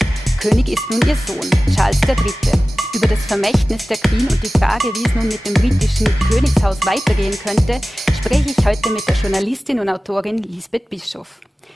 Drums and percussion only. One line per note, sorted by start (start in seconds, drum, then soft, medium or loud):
0.01 finger snap loud
0.01 kick loud
0.01 closed hi-hat medium
0.16 closed hi-hat medium
0.16 tambourine soft
0.26 open hi-hat loud
0.41 closed hi-hat medium
0.41 tambourine medium
0.52 kick loud
0.52 closed hi-hat medium
0.52 tambourine medium
0.67 tambourine soft
0.77 open hi-hat loud
0.77 high woodblock medium
0.92 closed hi-hat medium
0.92 tambourine medium
1.02 finger snap loud
1.02 kick loud
1.02 closed hi-hat medium
1.17 tambourine soft
1.27 open hi-hat loud
1.42 closed hi-hat medium
1.42 tambourine medium
1.52 finger snap medium
1.52 kick loud
1.52 closed hi-hat medium
1.67 tambourine soft
1.78 open hi-hat loud
1.92 closed hi-hat medium
1.92 tambourine medium
2.02 finger snap loud
2.02 kick loud
2.02 closed hi-hat medium
2.02 tambourine medium
2.18 closed hi-hat medium
2.18 tambourine soft
2.18 high woodblock medium
2.28 open hi-hat loud
2.43 closed hi-hat medium
2.43 tambourine medium
2.53 kick loud
2.53 closed hi-hat medium
2.53 tambourine medium
2.68 tambourine soft
2.78 open hi-hat loud
2.78 high woodblock medium
2.93 closed hi-hat medium
2.93 tambourine medium
3.03 finger snap loud
3.03 kick loud
3.03 closed hi-hat medium
3.19 tambourine soft
3.29 open hi-hat loud
3.44 closed hi-hat medium
3.44 tambourine medium
3.54 kick loud
3.54 closed hi-hat medium
3.54 tambourine medium
3.69 tambourine soft
3.79 open hi-hat loud
3.94 closed hi-hat medium
3.94 tambourine medium
4.04 finger snap loud
4.04 kick loud
4.04 closed hi-hat medium
4.04 tambourine medium
4.19 closed hi-hat medium
4.19 tambourine soft
4.30 open hi-hat loud
4.45 closed hi-hat medium
4.45 tambourine medium
4.55 kick loud
4.55 closed hi-hat medium
4.70 tambourine soft
4.80 open hi-hat loud
4.80 high woodblock medium
4.95 closed hi-hat medium
4.95 tambourine medium
5.05 finger snap loud
5.05 kick loud
5.05 closed hi-hat medium
5.20 tambourine soft
5.31 open hi-hat loud
5.45 closed hi-hat medium
5.45 tambourine medium
5.55 finger snap medium
5.55 kick loud
5.55 closed hi-hat medium
5.55 tambourine medium
5.71 tambourine soft
5.81 open hi-hat loud
5.96 closed hi-hat soft
5.96 tambourine medium
6.06 finger snap loud
6.06 kick loud
6.06 closed hi-hat medium
6.06 tambourine medium
6.21 closed hi-hat medium
6.21 tambourine soft
6.21 high woodblock medium
6.31 open hi-hat loud
6.46 closed hi-hat medium
6.46 tambourine medium
6.57 kick loud
6.57 closed hi-hat medium
6.57 tambourine medium
6.72 tambourine soft
6.82 open hi-hat loud
6.82 high woodblock medium
6.97 closed hi-hat medium
6.97 tambourine medium
7.07 finger snap loud
7.07 kick loud
7.07 closed hi-hat medium
7.07 tambourine medium
7.22 tambourine soft
7.32 open hi-hat loud
7.47 closed hi-hat soft
7.47 tambourine medium
7.57 kick loud
7.57 closed hi-hat medium
7.57 tambourine medium
7.72 tambourine soft
7.83 open hi-hat loud
7.98 closed hi-hat medium
7.98 tambourine medium
8.08 finger snap loud
8.08 kick loud
8.08 closed hi-hat medium
8.23 closed hi-hat medium
8.23 tambourine soft
8.33 open hi-hat loud
8.48 closed hi-hat medium
8.48 tambourine medium
8.58 kick loud
8.58 closed hi-hat medium
8.58 tambourine medium
8.73 tambourine soft
8.84 open hi-hat loud
8.84 high woodblock medium
8.98 closed hi-hat medium
8.98 tambourine medium
9.08 finger snap loud
9.08 kick loud
9.08 closed hi-hat medium
9.08 tambourine medium
9.24 tambourine soft
9.34 open hi-hat loud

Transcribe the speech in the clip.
König ist nun ihr Sohn, Charles III. Über das Vermächtnis der Queen und die Frage, wie es nun mit dem britischen Königshaus weitergehen könnte, spreche ich heute mit der Journalistin und Autorin Lisbeth Bischoff.